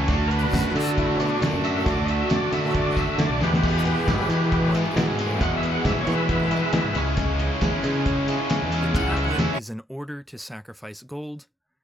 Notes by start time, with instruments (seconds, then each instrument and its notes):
0.08 fingered electric bass D2, steel-string acoustic guitar D3 A3 D4 F#4, tonewheel organ A3 D4 F#4 A4, kick, closed hi-hat, tambourine
0.28 steel-string acoustic guitar D3 A3 D4, tonewheel organ A#4, closed hi-hat
0.32 steel-string acoustic guitar F#4, tonewheel organ B4, tambourine
0.41 steel-string acoustic guitar A3 D4 F#4
0.52 fingered electric bass F#2, steel-string acoustic guitar D3 A3 D4 F#4, kick, snare, closed hi-hat, tambourine
0.63 steel-string acoustic guitar A3 D4 F#4
0.75 steel-string acoustic guitar D3 A3 D4 F#4, fingered electric bass D3, tonewheel organ A4, closed hi-hat, tambourine
0.86 steel-string acoustic guitar A3 D4 F#4
0.97 distorted electric guitar D3 A3 D4 F#4, tonewheel organ E4, kick, closed hi-hat, tambourine
1.16 steel-string acoustic guitar D3 A3 D4, tonewheel organ C#4, tambourine
1.20 tonewheel organ D4, steel-string acoustic guitar F#4, closed hi-hat
1.29 steel-string acoustic guitar A3 D4 F#4
1.40 steel-string acoustic guitar D3 A3 D4 F#4, fingered electric bass D3, snare, closed hi-hat, tambourine
1.53 fingered electric bass F#2
1.63 steel-string acoustic guitar D3 A3 D4 F#4, tonewheel organ E5, closed hi-hat, tambourine
1.75 steel-string acoustic guitar A3 D4 F#4
1.85 fingered electric bass D2, steel-string acoustic guitar D3 A3 D4 F#4, tonewheel organ D5, kick, closed hi-hat, tambourine
2.05 steel-string acoustic guitar D3 A3, tonewheel organ D#5, closed hi-hat, tambourine
2.09 steel-string acoustic guitar D4 F#4, tonewheel organ E5
2.19 steel-string acoustic guitar A3 D4 F#4
2.29 fingered electric bass F#2, steel-string acoustic guitar D3 A3 D4 F#4, tonewheel organ D5, snare, closed hi-hat, tambourine
2.41 steel-string acoustic guitar A3 D4 F#4
2.52 steel-string acoustic guitar D3 A3 D4 F#4, fingered electric bass D3, tonewheel organ E5, closed hi-hat, tambourine
2.63 steel-string acoustic guitar A3 D4 F#4
2.74 distorted electric guitar D3 A3 D4 F#4, tonewheel organ D5, kick, closed hi-hat
2.94 steel-string acoustic guitar D3 A3 D4, tonewheel organ D#5, kick, closed hi-hat, tambourine
2.98 steel-string acoustic guitar F#4, tonewheel organ E5
3.06 steel-string acoustic guitar A3 D4 F#4
3.18 fingered electric bass D3, steel-string acoustic guitar D3 A3 D4 F#4, tonewheel organ D5, snare, closed hi-hat, tambourine
3.29 fingered electric bass B1
3.40 overdriven electric guitar E2 B2, fingered electric bass E2, steel-string acoustic guitar E3 G#3 B3 G#4, tonewheel organ G#3 B3 E4 G4 B4, distorted electric guitar E4, snare, tambourine
3.54 snare
3.63 steel-string acoustic guitar E2 B2 E3 G#3 B3 G#4, distorted electric guitar E4, kick, crash, tambourine
3.85 steel-string acoustic guitar E3 G#3 B3 G#4, distorted electric guitar E4, closed hi-hat, tambourine
3.97 steel-string acoustic guitar E3 G#3 B3 G#4
4.08 steel-string acoustic guitar E2 B2 E3 G#3 B3 G#4, fingered electric bass G#2, distorted electric guitar E4, kick, snare, closed hi-hat, tambourine
4.18 steel-string acoustic guitar E3 G#3 B3 G#4
4.29 fingered electric bass E3, steel-string acoustic guitar E3 G#3 B3 G#4, distorted electric guitar E4, closed hi-hat, tambourine
4.42 steel-string acoustic guitar E3 G#3 B3
4.51 distorted electric guitar E3 G#3 B3 E4, kick, closed hi-hat, tambourine
4.73 overdriven electric guitar E2 B2, steel-string acoustic guitar E3 G#3 B3 G#4, distorted electric guitar E4, closed hi-hat, tambourine
4.84 steel-string acoustic guitar E3 G#3 B3 G#4
4.96 steel-string acoustic guitar E2 B2 E3 G#3 B3 G#4, fingered electric bass E3, distorted electric guitar E4, snare, closed hi-hat, tambourine
5.07 fingered electric bass G#2
5.17 overdriven electric guitar E2 B2, steel-string acoustic guitar E3 G#3 B3 G#4, distorted electric guitar E4, closed hi-hat, tambourine
5.40 steel-string acoustic guitar E2 B2 E3 G#3 B3 G#4, fingered electric bass E2, distorted electric guitar E4, tonewheel organ F#5, kick, closed hi-hat, tambourine
5.57 tonewheel organ E5
5.62 steel-string acoustic guitar E3 G#3 B3 G#4, distorted electric guitar E4, closed hi-hat, tambourine
5.72 steel-string acoustic guitar E3 G#3 B3 G#4, tonewheel organ F#5
5.85 steel-string acoustic guitar E2 B2 E3 G#3 B3 G#4, fingered electric bass G#2, distorted electric guitar E4, tonewheel organ E5, kick, snare, closed hi-hat, tambourine
5.94 steel-string acoustic guitar E3 G#3 B3 G#4
6.01 tonewheel organ C#5
6.06 steel-string acoustic guitar E3 G#3 B3 G#4, fingered electric bass E3, distorted electric guitar E4, closed hi-hat, tambourine
6.10 distorted electric guitar E3
6.15 steel-string acoustic guitar B3 G#4, tonewheel organ B4 E5
6.19 steel-string acoustic guitar E3 G#3
6.29 distorted electric guitar E3 G#3 B3 E4, kick, closed hi-hat, tambourine
6.50 overdriven electric guitar E2 B2, steel-string acoustic guitar E3 G#3 B3 G#4, distorted electric guitar E4, closed hi-hat, tambourine
6.61 steel-string acoustic guitar E3 G#3 B3 G#4
6.73 steel-string acoustic guitar E2 B2 E3 G#3 B3 G#4, fingered electric bass E3, distorted electric guitar E4, snare, closed hi-hat, tambourine
6.84 fingered electric bass G#2
6.94 fingered electric bass C#2, overdriven electric guitar C#3, steel-string acoustic guitar E3 G#3 C#4 E4, tonewheel organ G#3 C#4 E4 G#4, closed hi-hat, tambourine
6.99 distorted electric guitar C#3
7.06 steel-string acoustic guitar G#3 C#4 E4
7.17 steel-string acoustic guitar C#3 E3 G#3 C#4 E4, kick, closed hi-hat, tambourine
7.39 steel-string acoustic guitar E3 G#3 C#4 E4, closed hi-hat, tambourine
7.50 steel-string acoustic guitar G#3 C#4 E4
7.61 fingered electric bass E2, steel-string acoustic guitar C#3 E3 G#3 C#4 E4, kick, snare, closed hi-hat, tambourine
7.72 steel-string acoustic guitar G#3 C#4 E4
7.83 fingered electric bass C#3, distorted electric guitar C#3, steel-string acoustic guitar E3 G#3 C#4 E4, closed hi-hat, tambourine
7.94 steel-string acoustic guitar G#3 C#4 E4
8.05 distorted electric guitar C#3 G#3 C#4 E4, kick, closed hi-hat, tambourine
8.28 overdriven electric guitar C#3, steel-string acoustic guitar E3 G#3 C#4 E4, closed hi-hat, tambourine
8.38 steel-string acoustic guitar G#3 C#4 E4
8.49 steel-string acoustic guitar C#3 E3 G#3 C#4 E4, fingered electric bass C#3, snare, closed hi-hat, tambourine
8.62 fingered electric bass E2
8.71 overdriven electric guitar C#3, steel-string acoustic guitar E3 G#3 C#4 E4, closed hi-hat, tambourine
8.94 fingered electric bass C#2, steel-string acoustic guitar C#3 E3 G#3 C#4 E4, tonewheel organ F#5, kick, closed hi-hat, tambourine
9.10 tonewheel organ E5
9.16 steel-string acoustic guitar E3 G#3 C#4 E4, closed hi-hat, tambourine
9.25 steel-string acoustic guitar C#4 E4, tonewheel organ F#5
9.29 steel-string acoustic guitar G#3
9.38 fingered electric bass E2, steel-string acoustic guitar C#3 E3 G#3 C#4 E4, tonewheel organ E5, snare, closed hi-hat, tambourine
9.49 steel-string acoustic guitar G#3 C#4 E4
9.55 tonewheel organ C#5